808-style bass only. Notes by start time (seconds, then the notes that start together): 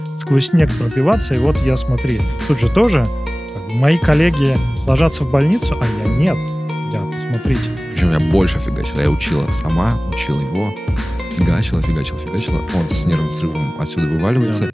Already playing: D#3
0.59 A#2
1.12 D#2
1.34 D#2
1.45 D#2
1.55 A#1
1.98 C#2
2.19 A#1
2.62 A#1
4.02 A#1
4.55 A#2
4.77 A#1
4.88 A#1
4.98 D#2
5.62 D#2
6.05 D#3
7.45 A#2
7.98 D#2
8.19 D#2
8.31 D#2
8.41 A#1
8.84 C#2
9.05 A#1
9.48 A#1
10.88 A#1
11.41 A#2
11.62 A#1
11.74 A#1
11.84 D#2
12.48 D#2
12.91 D#3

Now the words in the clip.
сквозь снег пробиваться, и вот я, смотри, тут же тоже как бы мои коллеги ложатся в больницу, а я нет. Я, посмотрите. Причем я больше фигачила. Я учила сама, учила его, фигачила, фигачила, фигачила. Он с нервным срывом отсюда вываливается, да.